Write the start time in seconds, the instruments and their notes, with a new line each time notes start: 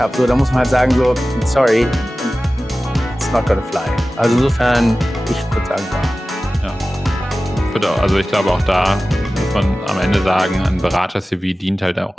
Already playing: grand piano F#3 G#3 B3 D#4 G#4, string section F#4 B4 D#5 G#5
0.02 closed hi-hat
0.13 grand piano F#3 G#3 B3 D#4 G#4, clean electric guitar B3 D#4 F#4 G#4, cross-stick, open hi-hat
0.28 fingered electric bass G#1, trumpet section F#4, closed hi-hat
0.39 muted clean electric guitar stroke, kick, closed hi-hat
0.53 grand piano F#3 G#3 B3 D#4 G#4, closed hi-hat
0.64 fingered electric bass G#1, muted clean electric guitar stroke, open hi-hat
0.78 muted clean electric guitar stroke, closed hi-hat
0.90 grand piano F#3 G#3 B3 D#4 B4, clean electric guitar B3 D#4 F#4 B4, kick, snare, closed hi-hat
1.05 fingered electric bass B1, cross-stick
1.16 grand piano E3 B3 C#4 D4 A4, string section A3 E5 C#6, clean electric guitar C#4 D4 E4 A4, open hi-hat
1.30 closed hi-hat
1.41 fingered electric bass B1, grand piano D3 E3 B3 A4 C#5, kick, closed hi-hat
1.67 trumpet section F#4, open hi-hat
1.81 fingered electric bass B1, grand piano D3 E3 A3 B3 C#5, clean electric guitar C#4 D4 E4 G#4, closed hi-hat
1.93 kick, snare, closed hi-hat
2.07 closed hi-hat
2.18 grand piano E3 B3 C#4 D4 A4, clean electric guitar C#4 D4 E4 A4, open hi-hat
2.33 fingered electric bass B1, trumpet section C#4, closed hi-hat
2.44 muted clean electric guitar stroke, kick, closed hi-hat
2.58 grand piano D3 E3 B3 A4 C#5, closed hi-hat
2.70 fingered electric bass B1, muted clean electric guitar stroke, open hi-hat
2.83 trumpet section C#4, muted clean electric guitar stroke, closed hi-hat
2.95 grand piano E3 B3 C#4 D4 B4, clean electric guitar C#4 D4 E4 A4, trumpet section F#4, kick, snare, closed hi-hat
3.10 fingered electric bass A1
3.21 grand piano E3 A3 B3 C#4 G#4, clean electric guitar B3 C#4 G#4 A4, string section C#5 G#5 B5, cross-stick, open hi-hat
3.35 closed hi-hat
3.47 fingered electric bass A1, grand piano E3 A3 B3 C#4 G#5, kick, closed hi-hat
3.72 open hi-hat
3.86 fingered electric bass A1, grand piano E3 A3 B3 C#4 G#5, clean electric guitar B3 C#4 G#4 B4, kick, closed hi-hat
3.98 kick, snare, closed hi-hat
4.12 closed hi-hat
4.23 grand piano E3 A3 B3 C#4 G#4, clean electric guitar B3 C#4 G#4 A4, cross-stick, open hi-hat
4.37 fingered electric bass A1, trumpet section E4, cross-stick, closed hi-hat
4.49 trumpet section E4, muted clean electric guitar stroke, kick, closed hi-hat
4.63 grand piano E3 A3 B3 C#4 G#4, trumpet section C#4, closed hi-hat
4.75 fingered electric bass A1, grand piano E3 A3 B3 C#4, trumpet section C#4, clean electric guitar A5, muted clean electric guitar stroke, open hi-hat
4.89 muted clean electric guitar stroke, closed hi-hat
5.00 clean electric guitar B3 C#4 G#4 A4 E5, kick, snare, closed hi-hat
5.14 fingered electric bass A1, grand piano E3 A3 B3 C#4 A4, cross-stick
5.26 grand piano E3 A3 B3 C#4 G#4, muted clean electric guitar stroke, open hi-hat
5.39 muted clean electric guitar stroke, closed hi-hat
5.51 fingered electric bass F#1, grand piano F#3 A3 C#4 E4 G#5, string section A3 F#5 E6, clean electric guitar E4 F#4 G#4 A4, kick, closed hi-hat
5.78 trumpet section F#4, open hi-hat
5.91 fingered electric bass F#1, grand piano F#3 A3 C#4 E4 G#5, clean electric guitar E4 F#4 G#4 A4, closed hi-hat
6.03 kick, snare, closed hi-hat
6.17 closed hi-hat
6.28 grand piano F#3 A3 C#4 E4 G#4, clean electric guitar E4 F#4 G#4 A4, open hi-hat
6.43 fingered electric bass F#1, trumpet section C#4, closed hi-hat
6.54 muted clean electric guitar stroke, kick, closed hi-hat
6.68 grand piano F#3 A3 C#4 E4 G#5, closed hi-hat
6.79 fingered electric bass F#1, muted clean electric guitar stroke, open hi-hat
6.93 muted clean electric guitar stroke, closed hi-hat
7.05 grand piano F#3 A3 C#4 E4 A4, clean electric guitar E4 F#4 G#4 A4, kick, snare, closed hi-hat
7.20 fingered electric bass F#1, trumpet section B3
7.31 grand piano F#3 A3 C#4 E4 G#4, muted clean electric guitar stroke, cross-stick, open hi-hat
7.45 muted clean electric guitar stroke, closed hi-hat
7.57 fingered electric bass G#1, grand piano F#3 G#3 B3 D#4 G#4, clean electric guitar D#4 F#4 G#4 B4, string section G#4 B5 D#6, kick, closed hi-hat
7.83 trumpet section C#4, open hi-hat
7.96 fingered electric bass G#1, grand piano F#3 G#3 B3 D#4 G#4, clean electric guitar D#4 F#4 G#4 B4, kick, closed hi-hat
8.08 kick, snare, closed hi-hat
8.23 closed hi-hat
8.34 grand piano F#3 G#3 B3 D#4 G#4, clean electric guitar D#4 F#4 G#4 B4, cross-stick, open hi-hat
8.48 fingered electric bass G#1, trumpet section F#4, closed hi-hat
8.59 muted clean electric guitar stroke, kick, closed hi-hat
8.73 grand piano F#3 G#3 B3 D#4 G#4, closed hi-hat
8.85 fingered electric bass G#1, clean electric guitar G#5, muted clean electric guitar stroke, open hi-hat
8.99 muted clean electric guitar stroke, closed hi-hat
9.10 grand piano F#3 G#3 B3 D#4 B4, clean electric guitar D#4 F#4 G#4 C#5 F#5, kick, snare, closed hi-hat
9.25 fingered electric bass B1, cross-stick
9.35 grand piano E3 B3 C#4 D4 A4, string section A3 E5 C#6, clean electric guitar D4 E4 A4 C#5 D5, open hi-hat
9.50 closed hi-hat
9.61 fingered electric bass B1, grand piano E3 B3 D4 A4, kick, closed hi-hat
9.88 trumpet section F#4, open hi-hat
10.01 fingered electric bass B1, grand piano E3 B3 D4 A4, clean electric guitar D4 E4 A4 C#5, closed hi-hat
10.14 kick, snare, closed hi-hat
10.28 closed hi-hat
10.39 grand piano E3 B3 C#4 D4 A4, clean electric guitar D4 E4 A4 C#5, open hi-hat
10.53 fingered electric bass B1, trumpet section C#4, closed hi-hat
10.64 muted clean electric guitar stroke, kick, closed hi-hat
10.78 grand piano E3 B3 D4 A4 C#5, closed hi-hat
10.90 fingered electric bass B1, muted clean electric guitar stroke, open hi-hat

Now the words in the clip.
habe, so da muss man halt sagen, so sorry, it's not gonna fly. Also insofern ich würde sagen, ja. Ja. Also ich glaube, auch da muss man am Ende sagen, ein Berater-CV dient halt auch